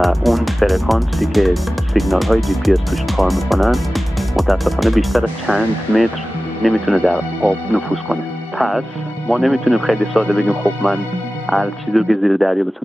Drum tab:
HH |xxoxxxoxxxoxxxox|xxoxxxoxxxoxxxox|xxoxxxoxxxoxxxox|----------------|
SD |r---o-----r-or-r|r---o-------o---|r---o-o---r-or-r|----------------|
BD |o---o-o-o---o---|o---o---o---o---|o---o-o-o---o---|----------------|

HH |----------------|----------------|----------------|
SD |----------------|----------------|----------------|
BD |----------------|----------------|----------------|